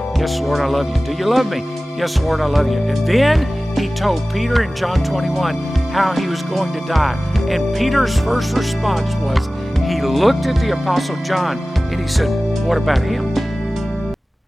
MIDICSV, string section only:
0, 0, Header, 1, 2, 480
1, 0, Start_track
1, 0, Key_signature, -1, "minor"
1, 0, Tempo, 800000
1, 94, Time_signature, 6, 3, 24, 8
1, 8485, End_track
2, 0, Start_track
2, 0, Title_t, "String section"
2, 0, Program_c, 0, 48
2, 0, Note_on_c, 0, 67, 74
2, 0, Note_on_c, 0, 76, 68
2, 0, Note_on_c, 0, 81, 69
2, 0, Note_on_c, 0, 86, 82
2, 78, Note_off_c, 0, 81, 0
2, 79, Note_off_c, 0, 67, 0
2, 79, Note_off_c, 0, 86, 0
2, 94, Note_on_c, 0, 65, 78
2, 94, Note_on_c, 0, 84, 70
2, 95, Note_on_c, 0, 86, 85
2, 1519, Note_off_c, 0, 65, 0
2, 1519, Note_off_c, 0, 84, 0
2, 1532, Note_on_c, 0, 81, 70
2, 1534, Note_on_c, 0, 67, 76
2, 2958, Note_off_c, 0, 81, 0
2, 2959, Note_off_c, 0, 67, 0
2, 2975, Note_on_c, 0, 53, 73
2, 2976, Note_on_c, 0, 84, 64
2, 4400, Note_off_c, 0, 53, 0
2, 4401, Note_off_c, 0, 84, 0
2, 4414, Note_on_c, 0, 67, 77
2, 4415, Note_on_c, 0, 81, 68
2, 5831, Note_off_c, 0, 76, 0
2, 5839, Note_off_c, 0, 67, 0
2, 5840, Note_off_c, 0, 81, 0
2, 5851, Note_on_c, 0, 53, 77
2, 5852, Note_on_c, 0, 84, 73
2, 5853, Note_on_c, 0, 76, 70
2, 7278, Note_off_c, 0, 53, 0
2, 7278, Note_off_c, 0, 84, 0
2, 7296, Note_on_c, 0, 67, 78
2, 7297, Note_on_c, 0, 81, 70
2, 8485, Note_off_c, 0, 67, 0
2, 8485, Note_off_c, 0, 76, 0
2, 8485, Note_off_c, 0, 81, 0
2, 8485, Note_off_c, 0, 86, 0
2, 8485, End_track
0, 0, End_of_file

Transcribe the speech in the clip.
Yes, Lord, I love you. Do you love me? Yes, Lord, I love you. And then he told Peter in John 21 how he was going to die. And Peter's first response was he looked at the Apostle John and he said, What about him?